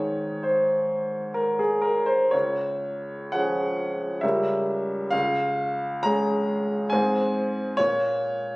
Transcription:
grand piano
Already playing: G#2 D#3 D#4 G#4 C#5
0.43 C5
1.34 A#4
1.59 G#4
1.82 A#4
2.06 C5
2.31 C#2 C#5
3.32 F3 C#4 G#4 F#5
4.21 C#2 G3 C#4 A#4 E5
5.11 C#2 F5
6.03 G#3 C#4 G#4 A#5
6.90 G#2 G#3 C4 G#5
6.94 G#4
7.77 A#2 C#5

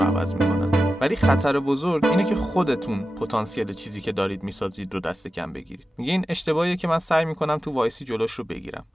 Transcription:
synth stab
Already playing: F#2 A3 D4 B4
0.40 F#2 A3 D4 B4
0.72 F#2 A3 D4 B4
1.22 F#2 A3 D4 B4
2.02 A3 D4 B4

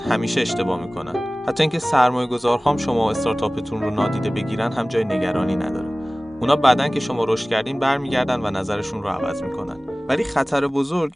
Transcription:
upright piano
0.04 A#2 F3 G#3 D4
0.49 F4 F5
1.14 G4 G5
1.82 A#4 A#5
2.47 G#4 G#5
2.65 D#2 D#3 G3 C#4
3.13 C#4 C#5
3.80 D#4 D#5
3.98 C3 E3 A#3 C#4 E4 E5
5.10 D#4 D#5
5.33 D#2 D#3 G3 A#3
6.46 D4 D5
6.67 A#2 F3 G#3
6.72 D4
7.39 G#4
7.74 F4
8.07 D#2 D#3 G3 C#4
8.76 A#4
9.19 D#3 C4 C#5
9.42 A#4
9.88 A4
10.09 A#4

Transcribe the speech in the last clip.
همیشه اشتباه می‌کنن. حتی اینکه سرمایه گذار شما و استارتاپتون رو نادیده بگیرن هم جای نگرانی نداره. اونا بعدن که شما رشد کردین برمیگردن و نظرشون رو عوض می‌کنن. ولی خطر بزرگ